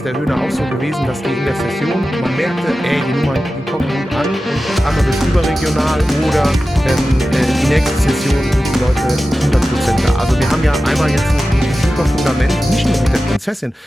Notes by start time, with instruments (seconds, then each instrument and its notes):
Already playing: analog synth pad G3 F4 A#4
0.14 synth stab F4 G4 A#4 D5, closed hi-hat
0.27 snare, high conga
0.36 overdriven electric guitar G3, snare, closed hi-hat
0.42 snare, closed hi-hat
0.49 snare, closed hi-hat
0.54 snare, closed hi-hat
0.58 overdriven electric guitar C4, closed hi-hat, low conga
0.71 synth stab F4 G4 A#4 D5
0.80 closed hi-hat
0.93 overdriven electric guitar F4
1.02 open hi-hat, low conga
1.25 overdriven electric guitar G3, synth stab F4 G4 A#4 D5, closed hi-hat
1.47 closed hi-hat, high conga
1.59 overdriven electric guitar G3, synth stab F4 G4 A#4 D5, closed hi-hat, high conga
1.68 closed hi-hat
1.81 overdriven electric guitar A#3
1.91 overdriven electric guitar F3, synth stab F4 G4 A#4 D5, closed hi-hat
2.03 overdriven electric guitar G3, high conga
2.13 overdriven electric guitar A#3, closed hi-hat
2.25 overdriven electric guitar G3, snare
2.35 closed hi-hat
2.47 overdriven electric guitar F3
2.57 closed hi-hat
2.69 overdriven electric guitar A#3, snare
2.79 overdriven electric guitar F3, closed hi-hat
2.92 snare
3.01 overdriven electric guitar G3, synth stab F4 G4 A#4 D5, closed hi-hat
3.13 overdriven electric guitar A#3
3.23 closed hi-hat, high conga
3.35 overdriven electric guitar F3, synth stab F4 G4 A#4 D5, high conga, low conga
3.45 closed hi-hat
3.67 synth stab F4 G4 A#4 D5, closed hi-hat
3.80 snare, high conga
3.89 overdriven electric guitar G3, closed hi-hat, reverse cymbal
4.11 overdriven electric guitar D4, closed hi-hat, low conga
4.24 synth stab F4 G4 A#4 D5
4.34 closed hi-hat
4.46 overdriven electric guitar A#3
4.55 open hi-hat, low conga
4.68 overdriven electric guitar G3
4.77 picked electric bass G1, analog synth pad G3 F4 A#4, overdriven electric guitar G3, synth stab D4 F4 G4 A#4, kick, closed hi-hat, crash, tambourine, impact
4.90 tambourine
4.99 kick, closed hi-hat, high conga
5.12 synth stab D4 F4 G4 A#4, closed hi-hat, tambourine, high conga
5.21 snare, clap, closed hi-hat
5.34 kick, tambourine
5.44 picked electric bass D2, synth stab D4 F4 G4 A#4, overdriven electric guitar G4, closed hi-hat
5.56 tambourine, high conga
5.66 closed hi-hat, tambourine
5.78 snare, tambourine
5.87 closed hi-hat
6.00 overdriven electric guitar F3, kick, tambourine
6.09 snare, clap, closed hi-hat, tambourine
6.22 overdriven electric guitar C4, snare, tambourine
6.32 picked electric bass F1, overdriven electric guitar G4, closed hi-hat
6.45 overdriven electric guitar G3, snare, tambourine
6.54 synth stab D4 F4 G4 A#4, kick, closed hi-hat, tambourine
6.66 overdriven electric guitar F4, tambourine
6.76 overdriven electric guitar D4, kick, closed hi-hat, high conga
6.88 overdriven electric guitar F3, synth stab D4 F4 G4 A#4, tambourine, high conga, low conga
6.98 picked electric bass A#1, snare, clap, closed hi-hat
7.11 kick, tambourine
7.20 picked electric bass D2, synth stab D4 F4 G4 A#4, closed hi-hat
7.32 overdriven electric guitar G3, snare, tambourine, high conga
7.41 overdriven electric guitar C4, snare, closed hi-hat, tambourine
7.48 snare, closed hi-hat
7.55 snare, closed hi-hat, tambourine
7.59 snare, closed hi-hat
7.64 overdriven electric guitar D4, closed hi-hat, low conga
7.76 kick, tambourine
7.86 overdriven electric guitar G3, synth stab D4 F4 G4 A#4, clap, closed hi-hat, tambourine
7.99 overdriven electric guitar G3, kick, tambourine
8.08 overdriven electric guitar G3, synth stab D4 F4 G4 A#4, snare, open hi-hat, low conga
8.21 overdriven electric guitar G3, tambourine
8.30 picked electric bass G1, overdriven electric guitar G3, synth stab D4 F4 G4 A#4, kick, closed hi-hat, tambourine
8.43 tambourine
8.52 kick, closed hi-hat, high conga
8.65 synth stab D4 F4 G4 A#4, closed hi-hat, tambourine, high conga
8.75 snare, clap, closed hi-hat
8.87 kick, tambourine
8.96 picked electric bass D2, synth stab D4 F4 G4 A#4, overdriven electric guitar G4, closed hi-hat
9.09 tambourine, high conga
9.18 closed hi-hat, tambourine
9.31 snare, tambourine
9.41 closed hi-hat
9.53 overdriven electric guitar F3, kick, tambourine
9.62 snare, clap, closed hi-hat, tambourine
9.75 overdriven electric guitar C4, snare, tambourine
9.85 picked electric bass F1, overdriven electric guitar G4, closed hi-hat
9.97 overdriven electric guitar G3, snare, tambourine
10.07 synth stab D4 F4 G4 A#4, kick, closed hi-hat, tambourine
10.20 overdriven electric guitar F4, tambourine
10.29 overdriven electric guitar D4, kick, closed hi-hat, high conga
10.41 overdriven electric guitar F3, synth stab D4 F4 G4 A#4, tambourine, high conga, low conga
10.51 picked electric bass A#1, snare, clap, closed hi-hat
10.64 kick, tambourine
10.73 picked electric bass D2, synth stab D4 F4 G4 A#4, closed hi-hat
10.86 overdriven electric guitar G3, snare, tambourine, high conga
10.95 overdriven electric guitar C4, closed hi-hat, tambourine, high conga
11.08 tambourine
11.17 picked electric bass G1, synth stab D4 F4 G4 D5, overdriven electric guitar D4, closed hi-hat, low conga
11.30 kick, tambourine
11.39 picked electric bass A1, overdriven electric guitar G3, clap, closed hi-hat, tambourine
11.52 overdriven electric guitar G3, kick, tambourine
11.61 overdriven electric guitar G3, synth stab D4 F4 G4 A#4, snare, open hi-hat, low conga
11.74 overdriven electric guitar G3, tambourine
11.83 picked electric bass D2, overdriven electric guitar D3, synth stab D4 F4 A4 C5, analog synth pad D4 C5 F5, kick, closed hi-hat, tambourine
11.96 tambourine
12.06 kick, closed hi-hat, high conga
12.18 synth stab D4 F4 A4 C5, closed hi-hat, tambourine, high conga
12.27 snare, clap, closed hi-hat
12.40 kick, tambourine
12.49 picked electric bass A1, synth stab D4 F4 A4 C5, overdriven electric guitar D4, closed hi-hat
12.62 tambourine, high conga
12.72 closed hi-hat, tambourine
12.84 snare, tambourine
12.94 closed hi-hat
13.06 overdriven electric guitar C3, kick, tambourine
13.15 snare, clap, closed hi-hat, tambourine
13.28 overdriven electric guitar G3, snare, tambourine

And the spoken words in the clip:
der Höhner auch so gewesen, dass die in der Session, man merkte, ey, die Nummern, die kommen gut an und auf einmal wird's überregional oder ähm, äh, die nächste Session sind die Leute 100% da. Also wir haben ja einmal jetzt ein, ein super Fundament, nicht nur mit der Prinzessin,